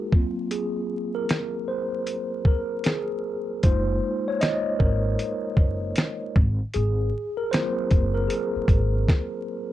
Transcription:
0.00 0.14 G#3 soft
0.00 0.14 A#3 soft
0.00 0.14 D#4 soft
0.00 0.14 F4 soft
0.00 0.15 F#4 medium
0.00 0.14 G#4 medium
0.00 0.15 A#4 medium
0.12 1.26 F#3 soft
0.12 1.26 A#3 soft
0.12 1.26 C4 soft
0.12 1.26 F4 medium
0.12 kick medium
0.51 1.11 G#4 medium
0.51 closed hi-hat medium
1.15 1.70 A#4 medium
1.29 snare loud
1.29 closed hi-hat medium
1.68 2.48 C5 medium
2.07 closed hi-hat medium
2.45 2.87 A#4 medium
2.45 kick medium
2.84 3.45 G#4 medium
2.84 snare loud
2.84 closed hi-hat medium
3.63 3.98 F#1 medium
3.63 4.19 G#3 soft
3.63 4.19 A#3 soft
3.63 4.20 D#4 soft
3.63 4.20 F4 medium
3.63 4.23 C5 medium
3.63 kick loud
3.63 closed hi-hat medium
4.28 4.42 C#5 medium
4.41 4.77 D#5 medium
4.41 snare loud
4.41 closed hi-hat medium
4.79 5.15 G#1 medium
4.79 6.31 A#4 medium
4.79 kick medium
5.19 closed hi-hat medium
5.57 5.92 F#1 medium
5.57 kick medium
5.96 snare loud
5.96 closed hi-hat medium
6.36 6.58 G#1 medium
6.36 kick loud
6.74 7.10 G#1 medium
6.74 7.40 G#4 medium
6.74 closed hi-hat medium
7.37 7.51 A#4 medium
7.51 9.72 F#3 soft
7.51 9.72 A#3 soft
7.51 9.72 C4 soft
7.51 9.72 F4 medium
7.51 8.18 C5 medium
7.51 snare loud
7.51 closed hi-hat medium
7.91 8.26 F#1 medium
7.91 kick medium
7.91 closed hi-hat soft
8.14 8.30 A#4 medium
8.28 9.42 G#4 medium
8.28 closed hi-hat medium
8.56 muted upright bass stroke soft
8.68 9.03 G#1 medium
8.68 kick medium
8.68 closed hi-hat soft
9.08 kick loud
9.08 snare medium

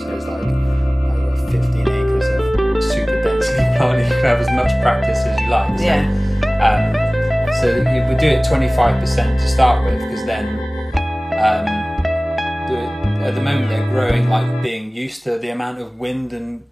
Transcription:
0.00 0.39 D2 medium
0.00 2.49 C4 medium
0.00 2.49 D4 medium
0.00 2.49 E4 medium
0.00 2.48 F4 medium
0.42 1.45 C2 medium
1.48 2.50 B1 medium
1.87 2.19 G4 loud
2.21 2.37 C5 medium
2.39 2.55 A4 medium
2.53 3.56 A1 medium
2.53 6.70 C4 medium
2.53 6.70 G4 medium
2.53 6.70 A4 medium
2.53 6.71 B4 medium
2.58 2.73 G4 medium
2.75 2.90 A4 medium
2.90 3.06 D5 medium
3.08 3.24 C5 medium
3.26 3.42 A4 medium
3.41 3.58 C5 medium
3.58 4.61 B1 medium
3.58 3.76 E5 medium
3.76 3.92 D5 medium
3.93 4.10 D5 medium
4.11 4.28 C5 medium
4.28 4.45 D5 medium
4.48 4.64 G5 medium
4.63 5.65 C2 medium
4.63 4.82 E5 medium
4.83 4.99 D5 medium
5.02 5.35 E5 medium
5.38 6.04 A5 loud
5.68 6.71 G1 medium
6.43 6.58 E5 loud
6.59 6.75 C5 medium
6.73 7.76 A1 medium
6.73 10.90 C4 medium
6.73 10.90 G4 medium
6.73 10.91 A4 medium
6.73 10.91 B4 medium
6.77 6.93 E5 medium
6.94 7.10 E5 medium
7.13 7.28 C5 medium
7.30 7.46 E5 medium
7.47 7.63 E5 medium
7.67 7.81 C5 medium
7.78 8.80 B1 medium
7.86 8.17 E5 medium
8.19 9.53 E5 loud
8.84 9.86 C2 medium
9.88 10.91 D2 medium
10.92 11.96 E2 medium
10.92 14.67 D4 medium
10.92 14.67 E4 medium
10.92 14.67 G#4 medium
10.92 14.67 B4 medium
10.97 11.30 G#5 medium
11.32 11.65 E5 medium
11.67 12.00 G#5 medium
11.98 13.01 E2 medium
12.05 12.36 E5 medium
12.38 13.72 G#5 loud
13.03 14.06 G#2 medium
14.09 14.67 B2 medium

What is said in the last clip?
So it's like, oh, you've got 15 acres of super densely planted. You can have as much practice as you like. So, Yeah. Um, so you would do it 25% to start with because then um, the at the moment they're growing like being used to the amount of wind and